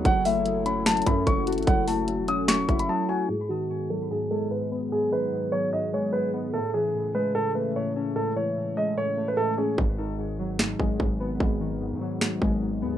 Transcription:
<<
  \new Staff \with { instrumentName = "Grand piano" } { \time 4/4 \key gis \phrygian \tempo 4 = 148 fis''8 e''4 b''8 a''8 b''8 cis'''8 r8 | fis''8 a''4 dis'''8 cis'''8. b''16 a''8 gis''8 | gis'8 fis'4 a'8 gis'8 a'8 b'8 r8 | gis'8 b'4 cis''8 dis''8 cis''8 b'8 r8 |
a'8 gis'4 b'8 a'8 b'8 cis''8 r8 | a'8 cis''4 dis''8 cis''8. b'16 a'8 gis'8 | r1 | r1 | }
  \new Staff \with { instrumentName = "Analog synth pad" } { \time 4/4 \key gis \phrygian << { a'1~ | a'1 | gis'1~ | gis'1~ |
gis'1~ | gis'1 | r1 | r1 | } \\ { <fis e'>1~ | <fis e'>1 | <fis b>1~ | <fis b>1 |
<cis cis'>1~ | <cis cis'>1 | r1 | r1 | } >> }
  \new Staff \with { instrumentName = "Synth keys" } { \clef bass \time 4/4 \key gis \phrygian fis8 a8 fis8 cis'8 fis8 e'8 fis8 fis'8 | fis8 a8 fis8 cis'8 fis8 e'8 fis8 fis'8 | gis,8 dis8 gis,8 fis8 gis,8 gis8 gis,8 b8 | gis,8 dis8 gis,8 fis8 gis,8 gis8 gis,8 b8 |
a,8 e8 a,8 gis8 a,8 a8 a,8 cis'8 | a,8 e8 a,8 gis8 a,8 a8 a,8 cis'8 | gis,8 dis8 gis,8 fis8 gis,8 gis8 gis,8 b8 | gis,8 dis8 gis,8 fis8 gis,8 gis8 gis,8 b8 | }
  \new Staff \with { instrumentName = "808-style bass" } { \clef bass \time 4/4 \key gis \phrygian fis,,2~ fis,,8 fis,8 fis,,8. a,,16 | fis,,4~ fis,,16 e,,4~ e,,16 fis,,8 r4 | r1 | r1 |
r1 | r1 | gis,,2~ gis,,8 gis,,8 gis,,4 | gis,,4~ gis,,16 gis,4~ gis,16 gis,,4 dis,8 | }
  \new DrumStaff \with { instrumentName = "Drums" } \drummode { \time 4/4 <hh bd>8 hho8 hh8 hh8 <hh sn>32 hh32 hh32 hh32 <hh bd>8 <hh bd>8 hh32 hh32 hh32 hh32 | <hh bd>8 hho8 hh8 hh8 <hh sn>8 <hh bd>16 hh16 r4 | r4 r4 r4 r4 | r4 r4 r4 r4 |
r4 r4 r4 r4 | r4 r4 r4 r4 | bd4 r4 sn8 bd8 bd4 | bd4 r4 sn8 bd8 r4 | }
>>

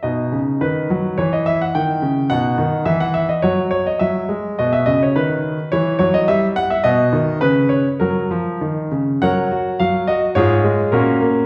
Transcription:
<<
  \new Staff \with { instrumentName = "Grand piano" } { \time 2/4 \key b \major \tempo 4 = 105 << { dis''4 b'4 | cis''16 dis''16 e''16 fis''16 g''4 | fis''4 e''16 fis''16 e''16 dis''16 | cis''8 cis''16 dis''16 e''4 |
dis''16 e''16 dis''16 cis''16 b'4 | cis''8 cis''16 dis''16 e''8 fis''16 e''16 | \key fis \major dis''4 b'8 cis''8 | ais'4 r4 |
<ais' cis'' fis''>4 eis''8 dis''8 | <eis' gis' cis''>4 <cis' fis' ais'>4 | } \\ { dis'2 | e'2 | dis'4 r4 | fis'4 r4 |
fis'2 | e'2 | fis'4 r4 | r2 |
r2 | r2 | } >> }
  \new Staff \with { instrumentName = "Grand piano" } { \clef bass \time 2/4 \key b \major b,8 cis8 dis8 fis8 | e4 dis8 cis8 | b,8 dis8 e4 | fis4 fis8 gis8 |
b,8 cis8 dis4 | e8 fis8 g4 | \key fis \major b,8 dis8 cis4 | fis8 eis8 dis8 cis8 |
fis8 fis'8 fis8 fis'8 | gis,8 gis8 ais,8 ais8 | }
>>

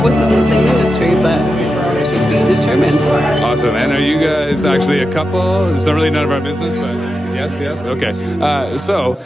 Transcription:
<<
  \new Staff \with { instrumentName = "Violin section" } { \time 4/4 \key fis \major \tempo 4 = 51 e''4 d''2. | ais'1 | }
  \new Staff \with { instrumentName = "Felt piano" } { \time 4/4 \key fis \major d,16 fis16 fis'16 a'16 fis'16 fis''16 fis'16 a'16 a,16 fis16 fis'16 a'16 fis'16 fis''16 fis'16 a'16 | <fis, fis fis' ais' fis''>1 | }
  \new Staff \with { instrumentName = "Harp" } { \time 4/4 \key fis \major << { r1 | <fis, fis fis' ais' fis''>1 | } \\ { <d fis fis' a'>1~ | <d fis fis' a'>1 | } >> }
  \new Staff \with { instrumentName = "Viola section" } { \time 4/4 \key fis \major <a fis'>1 | <ais fis'>1 | }
  \new Staff \with { instrumentName = "Cello section" } { \clef bass \time 4/4 \key fis \major d1 | fis,1 | }
>>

